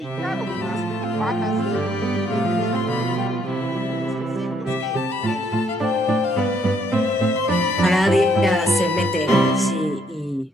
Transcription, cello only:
\new Staff \with { instrumentName = "Cello" } { \clef bass \time 2/4 \key c \major \tempo 4 = 104 c4 a,4~ | a,4 g,4 | a,4 b,4 | c4. r8 |
c8 c8 a,8 a,8 | a,8 a,8 g,8 g,8 | a,8 a,8 f,8 f,8 | g,8 g,8 g,8 g,8 |
c8 r4. | }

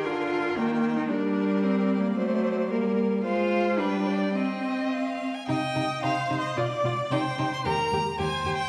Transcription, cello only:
\new Staff \with { instrumentName = "Cello" } { \clef bass \time 2/4 \key c \minor \tempo 4 = 111 f'4 bes8. ees'16 | d'4 \tuplet 3/2 { c'4 bes8 } | a4 bes8 r8 | f'4 d'4 |
c'4. r8 | c8 c8 c8 c8 | b,8 b,8 c8 c8 | ees,8 ees,8 ees,8 ees,8 | }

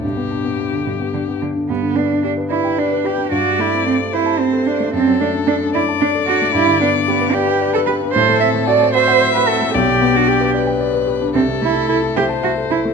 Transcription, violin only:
\new Staff \with { instrumentName = "Violin" } { \time 6/8 \key g \major \tempo 4. = 74 g'2~ g'8 r8 | r4. b'4. | d''4. c''4. | a'4. d''4.~ |
d''4. b'4. | a'4. e''4. | d''4. b'4. | a'4. c''4. | }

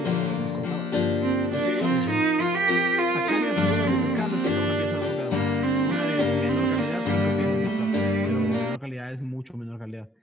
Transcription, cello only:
\new Staff \with { instrumentName = "Cello" } { \time 6/8 \key g \minor \tempo 4. = 68 bes4 r4 c'8 d'8 | c'8 ees'8 f'16 g'8. f'8 ees'16 d'16~ | d'8 c'8 bes16 c'16 d'4 r8 | bes8 c'8 d'8 bes8 c'8 bes8 |
g8 g8 a8 g8 a8 bes8 | }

